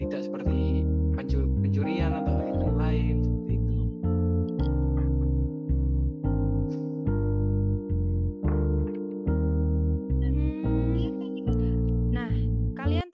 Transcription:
Already playing: tine electric piano G3 D4 F4 A#4 C5
0.45 fingered electric bass D#2, tine electric piano G3 C4 D#4 A#4
1.29 fingered electric bass C2
1.56 fingered electric bass G2
1.82 tine electric piano G3 C4 D#4 A#4 G5
1.99 fingered electric bass D2
2.11 tine electric piano D4 A#4 F5
2.27 fingered electric bass D#2, tine electric piano F4 D5
2.39 tine electric piano D#4 C5 D#5
2.54 fingered electric bass F1, tine electric piano D4 A#4
2.65 fingered electric bass A#1, tine electric piano F3 A#3 D4 A4
3.49 fingered electric bass A1
4.03 fingered electric bass F2, tine electric piano F3 A#3 D4 A4
4.58 fingered electric bass C2, tine electric piano D#3 C4 D4 A#4
5.69 fingered electric bass C2
6.23 fingered electric bass G1, tine electric piano D#3 C4 D4 A#4
7.06 fingered electric bass G1, tine electric piano G3 D4 F4 A#4
7.89 fingered electric bass F1
8.43 fingered electric bass D2, tine electric piano G3 D4 F4 A4
8.52 tine electric piano A#4
9.26 fingered electric bass D#2, tine electric piano G3 C4 D#4 A#4
10.10 fingered electric bass C2
10.63 fingered electric bass A#1, tine electric piano G3 C4 D#4 A#4
11.46 fingered electric bass A#1, tine electric piano F3 A#3 D4 A4
12.30 fingered electric bass A1
12.83 fingered electric bass F2, tine electric piano F3 A#3 D4 A4

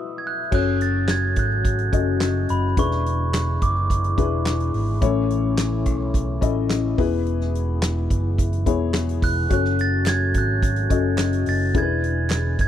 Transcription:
Already playing: felt piano E4 F#4 B4 E5
0.18 glockenspiel G#6
0.27 glockenspiel F#6
0.51 picked electric bass F#1, brass ensemble C#3 F#3 A3 C#4 F#4, felt piano C#4 F#4 A4 C#5, glockenspiel F#6, kick, crash
0.81 glockenspiel A6, closed hi-hat
1.08 glockenspiel G#6, snare, clap, closed hi-hat
1.36 picked electric bass G#1, glockenspiel F#6, kick, closed hi-hat
1.65 kick, closed hi-hat
1.79 closed hi-hat
1.92 picked electric bass F#1, felt piano C#4 F#4 A4 D#5, kick, closed hi-hat
2.21 snare, clap, closed hi-hat
2.49 picked electric bass F#1, glockenspiel B5, closed hi-hat
2.77 picked electric bass E1, brass ensemble D3 E3 G#3 B3 E4, felt piano E3 D4 E4 G#4 B4, glockenspiel C#6, kick, closed hi-hat
2.91 snare
3.06 closed hi-hat
3.34 snare, clap, closed hi-hat
3.62 picked electric bass F#1, glockenspiel D6, kick, closed hi-hat
3.90 kick, closed hi-hat
4.04 closed hi-hat
4.17 picked electric bass E1, felt piano D4 E4 G#4 B4, kick, closed hi-hat
4.46 snare, clap, closed hi-hat
4.60 closed hi-hat
4.74 picked electric bass G#1, open hi-hat
5.01 picked electric bass A1, felt piano A2 C#4 E4 A4 C#5, brass ensemble A2 C#3 C#4, kick, closed hi-hat
5.30 closed hi-hat
5.58 snare, clap, closed hi-hat
5.86 picked electric bass B1, kick, closed hi-hat
6.14 kick, closed hi-hat
6.41 picked electric bass A1, felt piano C#4 E4 A4 D#5, kick, closed hi-hat
6.70 snare, clap, closed hi-hat
6.98 picked electric bass E1, brass ensemble G#2 B2 B3, felt piano E3 B3 E4 G#4 B4, kick, open hi-hat
7.26 closed hi-hat
7.41 snare
7.55 closed hi-hat
7.82 snare, clap, closed hi-hat
8.10 picked electric bass F#1, kick, closed hi-hat
8.38 kick, closed hi-hat
8.53 closed hi-hat
8.66 picked electric bass E1, felt piano B3 E4 G#4 C#5, kick, closed hi-hat
8.94 snare, clap, closed hi-hat
9.09 closed hi-hat
9.22 picked electric bass E1, glockenspiel F#6, kick, open hi-hat
9.49 picked electric bass F#1, brass ensemble C#3 F#3 A3 C#4 F#4, felt piano C#4 F#4 A4 C#5, kick, closed hi-hat
9.54 glockenspiel F#6
9.65 snare
9.79 glockenspiel A6, closed hi-hat
10.06 glockenspiel G#6, snare, clap, closed hi-hat
10.34 picked electric bass G#1, glockenspiel F#6, kick, closed hi-hat
10.62 kick, closed hi-hat
10.76 closed hi-hat
10.90 picked electric bass F#1, felt piano C#4 F#4 A4 D#5, kick, closed hi-hat
11.18 snare, clap, closed hi-hat
11.33 closed hi-hat
11.46 picked electric bass F#1, glockenspiel A6, open hi-hat
11.74 picked electric bass E1, brass ensemble D3 E3 G#3 B3 E4, felt piano E3 D4 E4 G#4 A#4, glockenspiel G#6, kick, closed hi-hat
11.82 felt piano B4
12.04 closed hi-hat
12.30 snare, clap, closed hi-hat
12.59 picked electric bass F#1, glockenspiel G#6, kick, closed hi-hat

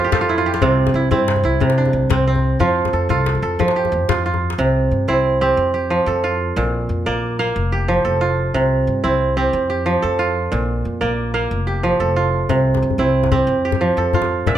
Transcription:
Already playing: upright bass F2, kora F3 F4 A4 A#4 C5 D5
0.04 kora G4
0.12 upright bass F2, kora F4 A4, djembe slap, djembe bass
0.21 kora F4
0.29 kora E4
0.38 kora F4
0.46 kora G4
0.54 kora F4, djembe slap
0.62 upright bass C2, kora C3 C4, djembe bass
0.87 djembe slap, djembe tone
0.94 upright bass C2, kora E4
1.11 upright bass G2, kora C4 E4, djembe bass
1.28 djembe slap
1.36 djembe tone
1.43 upright bass C2, kora E4
1.60 upright bass C3, kora C3, djembe bass
1.70 djembe slap
1.78 kora D4
1.85 djembe tone
1.93 upright bass C2, djembe slap
2.10 upright bass C2, kora C4, djembe slap, djembe bass
2.28 kora C4
2.36 djembe slap, djembe tone
2.59 upright bass F2, kora F3 F4, djembe slap, djembe bass
2.69 djembe slap
2.85 djembe slap, djembe tone
2.93 upright bass F2, kora A4, djembe slap
3.09 upright bass C2, kora F4 A4, djembe slap, djembe bass
3.18 djembe slap
3.26 djembe slap
3.35 djembe slap, djembe tone
3.42 upright bass F2, kora A4
3.59 upright bass F3, kora F3, djembe bass
3.68 djembe slap
3.76 kora G4
3.85 djembe tone
3.92 upright bass F2
4.09 upright bass F2, kora F4, djembe slap, djembe bass
4.18 djembe slap
4.26 kora F4, djembe slap
4.34 djembe slap, djembe tone
4.50 djembe slap
4.58 upright bass C2, kora C3
4.91 upright bass G2
5.08 upright bass C2, kora C4 E4
5.41 kora C4 G4
5.57 upright bass F2
5.74 kora G4
5.90 kora F3
6.06 upright bass F2, kora A4
6.24 kora F4
6.56 upright bass A#1, kora A#2
6.89 upright bass F2
7.06 upright bass A#1, kora A#3 D5
7.39 kora A#3 F5
7.56 upright bass F1
7.72 kora G4
7.88 kora F3
8.05 upright bass F1, kora A4
8.21 kora F4
8.54 upright bass C2, kora C3
8.87 upright bass G2
9.04 upright bass C2, kora C4 E4
9.37 kora C4 G4
9.53 upright bass F2
9.70 kora G4
9.86 kora F3
10.02 upright bass F2, kora A4
10.19 kora F4
10.52 upright bass A#1, kora A#2
10.85 upright bass F2
11.01 upright bass A#1, kora A#3 D5
11.34 kora A#3 F5
11.51 upright bass F1
11.67 kora G4
11.83 kora F3
12.00 upright bass F1, kora A4
12.16 kora F4
12.49 upright bass C2, kora C3, djembe slap, djembe bass
12.58 djembe slap
12.75 djembe slap, djembe tone
12.82 upright bass G2, djembe slap
12.91 djembe bass
12.98 upright bass C2, kora C4 E4
13.23 djembe slap, djembe tone
13.32 kora C4 G4, djembe bass
13.47 upright bass F2
13.65 kora G4
13.72 djembe slap, djembe tone, djembe bass
13.81 kora F3
13.97 upright bass F2, kora A4
14.05 djembe slap
14.13 kora F4, djembe slap, djembe bass
14.22 djembe slap, djembe tone
14.46 upright bass A#1, kora A#2 E5, djembe slap, djembe bass

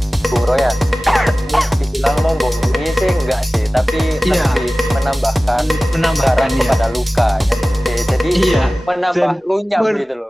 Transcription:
0.02 sub bass G#1, closed hi-hat, ride, tambourine
0.13 sub bass G#1, kick, open hi-hat, ride
0.25 sub bass G#1, cross-stick, closed hi-hat, ride, tambourine
0.36 kick, closed hi-hat, ride, tambourine
0.47 sub bass G#1, closed hi-hat, ride, tambourine
0.58 sub bass G#1, cross-stick, open hi-hat, ride
0.70 sub bass G#1, closed hi-hat, ride, tambourine
0.81 kick, closed hi-hat, ride, tambourine
0.93 sub bass G#1, cross-stick, closed hi-hat, ride, tambourine
1.04 sub bass G#1, open hi-hat, ride
1.15 sub bass G#1, cross-stick, closed hi-hat, ride, tambourine
1.27 kick, closed hi-hat, ride, tambourine
1.38 sub bass G#1, closed hi-hat, ride, tambourine
1.49 sub bass G#1, open hi-hat, ride
1.61 sub bass G#1, closed hi-hat, ride, tambourine
1.72 kick, closed hi-hat, ride, tambourine
1.83 sub bass G#1, closed hi-hat, ride, tambourine
1.95 sub bass G#1, open hi-hat, ride
2.06 sub bass G#1, cross-stick, closed hi-hat, ride, tambourine
2.17 kick, closed hi-hat, ride, tambourine
2.29 sub bass G#1, closed hi-hat, ride, tambourine
2.40 sub bass G#1, cross-stick, open hi-hat, ride
2.52 sub bass G#1, closed hi-hat, ride, tambourine
2.63 kick, closed hi-hat, ride, tambourine
2.74 sub bass G#1, cross-stick, closed hi-hat, ride, tambourine
2.86 sub bass G#1, open hi-hat, ride
2.97 sub bass G#1, cross-stick, closed hi-hat, ride, tambourine
3.08 kick, closed hi-hat, ride, tambourine
3.20 sub bass G#1, closed hi-hat, ride, tambourine
3.31 sub bass G#1, open hi-hat, ride
3.43 sub bass G#1, closed hi-hat, ride, tambourine
3.54 kick, closed hi-hat, ride, tambourine
3.65 sub bass G#1, closed hi-hat, ride, tambourine
3.77 sub bass G#1, kick, open hi-hat, ride
3.88 sub bass G#1, cross-stick, closed hi-hat, ride, tambourine
3.99 kick, closed hi-hat, ride, tambourine
4.11 sub bass G#1, closed hi-hat, ride, tambourine
4.22 sub bass G#1, cross-stick, open hi-hat, ride
4.34 sub bass G#1, closed hi-hat, ride, tambourine
4.45 kick, closed hi-hat, ride, tambourine
4.56 sub bass G#1, cross-stick, closed hi-hat, ride, tambourine
4.68 sub bass G#1, open hi-hat, ride
4.79 sub bass G#1, cross-stick, closed hi-hat, ride, tambourine
4.90 kick, closed hi-hat, ride, tambourine
5.02 sub bass G#1, closed hi-hat, ride, tambourine
5.13 sub bass G#1, open hi-hat, ride
5.24 sub bass G#1, closed hi-hat, ride, tambourine
5.36 kick, closed hi-hat, ride, tambourine
5.47 sub bass G#1, closed hi-hat, ride, tambourine
5.58 sub bass G#1, open hi-hat, ride
5.70 sub bass G#1, cross-stick, closed hi-hat, ride, tambourine
5.81 kick, closed hi-hat, ride, tambourine
5.93 sub bass G#1, closed hi-hat, ride, tambourine
6.04 sub bass G#1, cross-stick, open hi-hat, ride
6.15 sub bass G#1, closed hi-hat, ride, tambourine
6.27 kick, closed hi-hat, ride, tambourine
6.38 sub bass G#1, cross-stick, closed hi-hat, ride, tambourine
6.49 sub bass G#1, open hi-hat, ride
6.61 sub bass G#1, cross-stick, closed hi-hat, ride, tambourine
6.72 kick, closed hi-hat, ride, tambourine
6.83 sub bass G#1, closed hi-hat, ride, tambourine
6.95 sub bass G#1, open hi-hat, ride
7.06 sub bass G#1, closed hi-hat, ride, tambourine
7.18 kick, closed hi-hat, ride, tambourine
7.29 sub bass G#1, closed hi-hat, ride, tambourine
7.40 sub bass G#1, kick, open hi-hat, ride
7.52 sub bass G#1, cross-stick, closed hi-hat, ride, tambourine
7.63 kick, closed hi-hat, ride, tambourine
7.75 sub bass G#1, closed hi-hat, ride, tambourine
7.86 sub bass G#1, cross-stick, open hi-hat, ride
7.97 sub bass G#1, closed hi-hat, ride, tambourine
8.08 kick, closed hi-hat, ride, tambourine
8.20 sub bass G#1, cross-stick, closed hi-hat, ride, tambourine
8.31 sub bass G#1, open hi-hat, ride
8.43 sub bass G#1, cross-stick, open hi-hat, ride, tambourine
8.54 sub bass G#1, kick

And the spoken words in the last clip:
Bung Royan kalau dibilang mau bohongi sih enggak sih tapi Iya. lebih menambahkan Men- menambahkan garam ya. kepada luka ya nggak sih jadi Iya. menambah Dan- lunyam ber- gitu loh